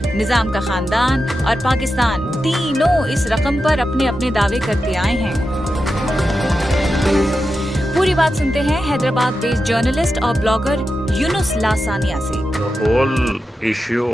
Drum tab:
HH |x--------x--------x-----x-----x--------x-----x--|x--------x--------x-----x-----x-----------x--x--|x--------x--------x-----x-----x-x-x----x-----x--|x--------x--------x-----x-----x-----------x--x--|
CP |------------------------------------x-----------|------------------------x-----------------------|------------------------------------x-----------|------------------------x-----------------------|
SD |------------------r-----------------------------|---------------------------------r--------------|------------------r-----------------------------|---------------------------------r--------------|
BD |o--------o--------------------o--------o--------|o--------o-----------------------o--------o-----|o--------o--------------------o--------o--------|o--------o-----------------------o--------o-----|

HH |x--------x--------x-----x-----x--------x-----x--|x--------x--------x-----x-----x-----------x--x--|x--------x--------x-----x-----x-x-x----x-----x--|x--------x--------x-----x-----x-----------x--x--|
CP |------------------------------------x-----------|------------------------x-----------------------|------------------------------------x-----------|------------------------x-----------------------|
SD |------------------r-----------------------------|---------------------------------r--------------|------------------r-----------------------------|---------------------------------r--------------|
BD |o--------o--------------------o--------o--------|o--------o-----------------------o--------o-----|o--------o--------------------o--------o--------|o--------o-----------------------o--------o-----|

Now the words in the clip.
निज़ाम का खानदान और पाकिस्तान तीनों इस रकम पर अपने अपने दावे करते आए हैं। पूरी बात सुनते हैं हैदराबाद बेस्ड जर्नलिस्ट और ब्लॉगर यूनुस लासानिया से। The whole issue